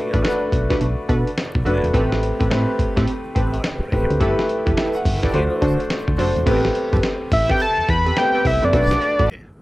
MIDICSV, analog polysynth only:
0, 0, Header, 1, 2, 480
1, 0, Start_track
1, 0, Tempo, 566038
1, 1645, Time_signature, 4, 2, 24, 8
1, 7886, End_track
2, 0, Start_track
2, 0, Title_t, "Analog polysynth"
2, 0, Program_c, 0, 90
2, 112, Note_on_c, 0, 62, 75
2, 114, Note_on_c, 0, 66, 67
2, 115, Note_on_c, 0, 69, 66
2, 118, Note_on_c, 0, 71, 81
2, 190, Note_off_c, 0, 62, 0
2, 192, Note_off_c, 0, 66, 0
2, 193, Note_off_c, 0, 69, 0
2, 195, Note_off_c, 0, 71, 0
2, 200, Note_on_c, 0, 62, 73
2, 202, Note_on_c, 0, 66, 70
2, 203, Note_on_c, 0, 69, 70
2, 206, Note_on_c, 0, 71, 87
2, 379, Note_off_c, 0, 62, 0
2, 380, Note_off_c, 0, 66, 0
2, 381, Note_off_c, 0, 69, 0
2, 382, Note_off_c, 0, 71, 0
2, 591, Note_on_c, 0, 62, 77
2, 593, Note_on_c, 0, 66, 77
2, 594, Note_on_c, 0, 69, 72
2, 596, Note_on_c, 0, 71, 88
2, 726, Note_off_c, 0, 62, 0
2, 727, Note_off_c, 0, 66, 0
2, 728, Note_off_c, 0, 69, 0
2, 729, Note_off_c, 0, 71, 0
2, 922, Note_on_c, 0, 62, 81
2, 924, Note_on_c, 0, 66, 72
2, 925, Note_on_c, 0, 69, 73
2, 928, Note_on_c, 0, 71, 90
2, 1100, Note_off_c, 0, 62, 0
2, 1101, Note_off_c, 0, 66, 0
2, 1102, Note_off_c, 0, 69, 0
2, 1103, Note_off_c, 0, 71, 0
2, 1400, Note_on_c, 0, 62, 81
2, 1402, Note_on_c, 0, 66, 73
2, 1402, Note_on_c, 0, 69, 70
2, 1405, Note_on_c, 0, 71, 83
2, 1579, Note_off_c, 0, 62, 0
2, 1580, Note_off_c, 0, 66, 0
2, 1580, Note_off_c, 0, 69, 0
2, 1582, Note_off_c, 0, 71, 0
2, 1640, Note_on_c, 0, 60, 96
2, 1641, Note_on_c, 0, 67, 86
2, 1644, Note_on_c, 0, 69, 86
2, 1645, Note_on_c, 0, 71, 106
2, 1819, Note_off_c, 0, 60, 0
2, 1820, Note_off_c, 0, 67, 0
2, 1821, Note_off_c, 0, 69, 0
2, 1822, Note_off_c, 0, 71, 0
2, 2030, Note_on_c, 0, 60, 68
2, 2030, Note_on_c, 0, 67, 66
2, 2032, Note_on_c, 0, 69, 66
2, 2035, Note_on_c, 0, 71, 85
2, 2108, Note_off_c, 0, 60, 0
2, 2110, Note_off_c, 0, 67, 0
2, 2112, Note_off_c, 0, 69, 0
2, 2114, Note_off_c, 0, 71, 0
2, 2119, Note_on_c, 0, 60, 73
2, 2120, Note_on_c, 0, 67, 68
2, 2123, Note_on_c, 0, 69, 69
2, 2124, Note_on_c, 0, 71, 84
2, 2299, Note_off_c, 0, 60, 0
2, 2300, Note_off_c, 0, 67, 0
2, 2301, Note_off_c, 0, 69, 0
2, 2301, Note_off_c, 0, 71, 0
2, 2511, Note_on_c, 0, 60, 80
2, 2513, Note_on_c, 0, 67, 72
2, 2515, Note_on_c, 0, 69, 76
2, 2516, Note_on_c, 0, 71, 96
2, 2646, Note_off_c, 0, 60, 0
2, 2647, Note_off_c, 0, 67, 0
2, 2648, Note_off_c, 0, 69, 0
2, 2648, Note_off_c, 0, 71, 0
2, 2840, Note_on_c, 0, 60, 79
2, 2841, Note_on_c, 0, 67, 72
2, 2844, Note_on_c, 0, 69, 74
2, 2845, Note_on_c, 0, 71, 85
2, 3019, Note_off_c, 0, 60, 0
2, 3020, Note_off_c, 0, 67, 0
2, 3021, Note_off_c, 0, 69, 0
2, 3022, Note_off_c, 0, 71, 0
2, 3562, Note_on_c, 0, 64, 93
2, 3563, Note_on_c, 0, 67, 89
2, 3565, Note_on_c, 0, 69, 87
2, 3566, Note_on_c, 0, 71, 113
2, 3740, Note_off_c, 0, 64, 0
2, 3741, Note_off_c, 0, 67, 0
2, 3742, Note_off_c, 0, 69, 0
2, 3743, Note_off_c, 0, 71, 0
2, 3951, Note_on_c, 0, 64, 70
2, 3954, Note_on_c, 0, 67, 71
2, 3955, Note_on_c, 0, 69, 62
2, 3957, Note_on_c, 0, 71, 77
2, 4032, Note_off_c, 0, 64, 0
2, 4035, Note_off_c, 0, 67, 0
2, 4036, Note_off_c, 0, 69, 0
2, 4037, Note_off_c, 0, 71, 0
2, 4043, Note_on_c, 0, 64, 79
2, 4045, Note_on_c, 0, 67, 68
2, 4046, Note_on_c, 0, 69, 67
2, 4047, Note_on_c, 0, 71, 81
2, 4221, Note_off_c, 0, 64, 0
2, 4222, Note_off_c, 0, 67, 0
2, 4222, Note_off_c, 0, 69, 0
2, 4223, Note_off_c, 0, 71, 0
2, 4431, Note_on_c, 0, 64, 78
2, 4432, Note_on_c, 0, 67, 77
2, 4435, Note_on_c, 0, 69, 76
2, 4436, Note_on_c, 0, 71, 87
2, 4566, Note_off_c, 0, 64, 0
2, 4567, Note_off_c, 0, 67, 0
2, 4568, Note_off_c, 0, 69, 0
2, 4569, Note_off_c, 0, 71, 0
2, 4762, Note_on_c, 0, 62, 81
2, 4763, Note_on_c, 0, 66, 73
2, 4765, Note_on_c, 0, 69, 73
2, 4766, Note_on_c, 0, 72, 89
2, 4940, Note_off_c, 0, 62, 0
2, 4941, Note_off_c, 0, 66, 0
2, 4942, Note_off_c, 0, 69, 0
2, 4942, Note_off_c, 0, 72, 0
2, 5241, Note_on_c, 0, 62, 77
2, 5241, Note_on_c, 0, 66, 70
2, 5244, Note_on_c, 0, 69, 70
2, 5244, Note_on_c, 0, 72, 82
2, 5420, Note_off_c, 0, 62, 0
2, 5420, Note_off_c, 0, 66, 0
2, 5421, Note_off_c, 0, 69, 0
2, 5422, Note_off_c, 0, 72, 0
2, 5477, Note_on_c, 0, 60, 97
2, 5479, Note_on_c, 0, 67, 87
2, 5481, Note_on_c, 0, 69, 91
2, 5483, Note_on_c, 0, 71, 104
2, 5658, Note_off_c, 0, 60, 0
2, 5659, Note_off_c, 0, 67, 0
2, 5660, Note_off_c, 0, 69, 0
2, 5661, Note_off_c, 0, 71, 0
2, 5871, Note_on_c, 0, 60, 76
2, 5873, Note_on_c, 0, 67, 72
2, 5876, Note_on_c, 0, 69, 62
2, 5876, Note_on_c, 0, 71, 84
2, 6006, Note_off_c, 0, 60, 0
2, 6007, Note_off_c, 0, 67, 0
2, 6008, Note_off_c, 0, 69, 0
2, 6009, Note_off_c, 0, 71, 0
2, 6352, Note_on_c, 0, 60, 76
2, 6353, Note_on_c, 0, 67, 70
2, 6355, Note_on_c, 0, 69, 75
2, 6355, Note_on_c, 0, 71, 91
2, 6486, Note_off_c, 0, 60, 0
2, 6487, Note_off_c, 0, 67, 0
2, 6488, Note_off_c, 0, 69, 0
2, 6488, Note_off_c, 0, 71, 0
2, 6832, Note_on_c, 0, 60, 68
2, 6834, Note_on_c, 0, 67, 67
2, 6835, Note_on_c, 0, 69, 67
2, 6837, Note_on_c, 0, 71, 88
2, 6967, Note_off_c, 0, 60, 0
2, 6968, Note_off_c, 0, 67, 0
2, 6968, Note_off_c, 0, 69, 0
2, 6969, Note_off_c, 0, 71, 0
2, 7076, Note_on_c, 0, 60, 79
2, 7077, Note_on_c, 0, 67, 72
2, 7079, Note_on_c, 0, 69, 72
2, 7081, Note_on_c, 0, 71, 87
2, 7208, Note_off_c, 0, 60, 0
2, 7209, Note_off_c, 0, 67, 0
2, 7210, Note_off_c, 0, 69, 0
2, 7211, Note_off_c, 0, 71, 0
2, 7311, Note_on_c, 0, 60, 73
2, 7314, Note_on_c, 0, 67, 67
2, 7314, Note_on_c, 0, 69, 61
2, 7317, Note_on_c, 0, 71, 77
2, 7392, Note_off_c, 0, 69, 0
2, 7394, Note_off_c, 0, 71, 0
2, 7399, Note_on_c, 0, 62, 95
2, 7401, Note_on_c, 0, 66, 89
2, 7402, Note_on_c, 0, 69, 93
2, 7404, Note_on_c, 0, 71, 109
2, 7446, Note_off_c, 0, 60, 0
2, 7448, Note_off_c, 0, 67, 0
2, 7579, Note_off_c, 0, 62, 0
2, 7580, Note_off_c, 0, 66, 0
2, 7580, Note_off_c, 0, 69, 0
2, 7581, Note_off_c, 0, 71, 0
2, 7789, Note_on_c, 0, 62, 74
2, 7791, Note_on_c, 0, 66, 69
2, 7794, Note_on_c, 0, 69, 71
2, 7795, Note_on_c, 0, 71, 75
2, 7886, Note_off_c, 0, 62, 0
2, 7886, Note_off_c, 0, 66, 0
2, 7886, Note_off_c, 0, 69, 0
2, 7886, Note_off_c, 0, 71, 0
2, 7886, End_track
0, 0, End_of_file